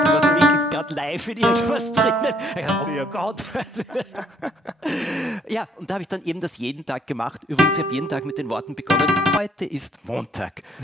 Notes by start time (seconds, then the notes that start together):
Already playing: D4
0.05 D#4
0.22 D4
0.41 D4
1.43 A#3
1.97 A3
2.68 G3
4.04 F#3
4.21 F3
4.39 E3
4.57 D#3
7.59 G4
8.90 G4
8.99 G4
9.08 G4
9.16 G4
9.26 G4
9.33 G4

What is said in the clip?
Du warst gerade live in irgendwas drinnen. oh Sehr Gott. ja, und da habe ich dann eben das jeden Tag gemacht. Übrigens, ich habe jeden Tag mit den Worten begonnen, heute ist Montag.